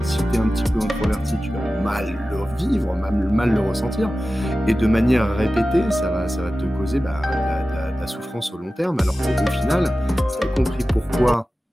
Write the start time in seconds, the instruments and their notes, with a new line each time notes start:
Already playing: detuned saw bass D2, ambient pad F3 A#3 D4 F5 G5, felt piano G3 F4 A#4
0.10 shaker
0.18 detuned saw bass A#1, low bongo, cabasa, shaker
0.33 shaker
0.57 shaker
0.65 detuned saw bass D1, kick, cabasa
0.81 shaker
0.90 cross-stick
1.04 kick, low bongo
1.12 detuned saw bass D2, cabasa
1.28 shaker
1.36 detuned saw bass C2, ambient pad G3
1.42 ambient pad C4
1.57 felt piano C3 A#3
1.62 felt piano D#4 D5, ambient pad D#4
2.00 ambient pad A#4
3.48 felt piano C3 A#3
3.53 felt piano D#4 D5
4.43 felt piano C3 A#3
4.49 felt piano D#4 F5
5.38 felt piano C3 A#3
5.44 felt piano D#4 D#5
5.57 synth pluck F5
5.90 synth pluck D#5
7.24 synth pluck G5
7.29 felt piano C3 A#3, synth pluck G5
7.34 felt piano D#4 D5
8.99 detuned saw bass C2, kick, crash
9.19 felt piano C3 A#3
9.23 felt piano D#4 D#5, cabasa
9.38 synth pluck F5, shaker
9.47 cross-stick
9.61 shaker
9.70 synth pluck D#5, low bongo, cabasa, shaker
9.86 shaker
10.09 low bongo, shaker
10.18 synth pluck C5, kick, cabasa
10.33 shaker
10.42 detuned saw bass G1, cross-stick
10.56 kick
10.66 low bongo, cabasa
10.80 shaker
10.89 kick
11.09 felt piano C3 A#3, low bongo, cabasa
11.15 felt piano D#4 D5
11.28 synth pluck A#4, shaker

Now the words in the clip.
Si tu es un petit peu introverti, tu vas mal le vivre, mal, mal le ressentir, et de manière répétée, ça va, ça va te causer bah, de, la, de, la, souffrance au long terme, alors qu'au final, si tu as compris pourquoi